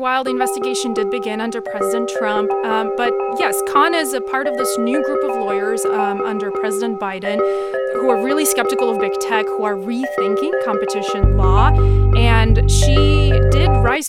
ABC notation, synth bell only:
X:1
M:4/4
L:1/16
Q:"Swing 16ths" 1/4=86
K:Cdor
V:1 name="Synth bell"
z G g G z G z3 d G2 c G g G | z G g G z G z3 d G2 c G g G | z G g G z G z3 d G2 c G g G | z G g G z G z3 d G2 c G g G |
z G g G z G z3 d G2 c G g G |]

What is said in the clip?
while. The investigation did begin under President Trump. Um, but yes, Khan is a part of this new group of lawyers um, under President Biden who are really skeptical of big tech, who are rethinking competition law. And she did rise